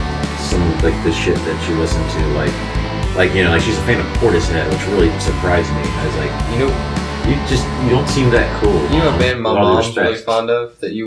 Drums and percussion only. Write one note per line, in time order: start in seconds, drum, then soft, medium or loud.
0.10 snare soft
0.23 snare loud
0.23 open hi-hat medium
0.51 kick medium
0.80 kick loud
0.80 open hi-hat medium
1.36 snare medium
1.36 open hi-hat medium
1.91 kick loud
1.91 open hi-hat medium
2.19 kick medium
2.47 snare loud
2.47 open hi-hat soft
2.75 kick medium
3.03 kick loud
3.03 open hi-hat medium
3.59 snare loud
3.59 open hi-hat soft
4.15 kick loud
4.15 open hi-hat medium
4.43 kick medium
4.71 snare loud
4.71 open hi-hat medium
5.00 kick medium
5.27 kick loud
5.27 open hi-hat medium
5.84 snare loud
5.84 open hi-hat medium
5.99 snare soft
6.40 kick loud
6.40 open hi-hat medium
6.68 kick medium
6.96 snare loud
6.96 open hi-hat soft
7.24 kick medium
7.52 kick medium
7.52 open hi-hat soft
8.08 snare loud
8.08 open hi-hat soft
8.36 kick medium
8.64 kick loud
8.64 open hi-hat medium
8.93 kick medium
9.07 snare soft
9.20 snare medium
9.20 open hi-hat medium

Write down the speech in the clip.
some of like the shit that she listened to. Like, like you know, like she's a fan of Portishead, which really surprised me. I was like, you know, you just you don't seem that cool. you know a Mom, band my with all due mom's really fond of that you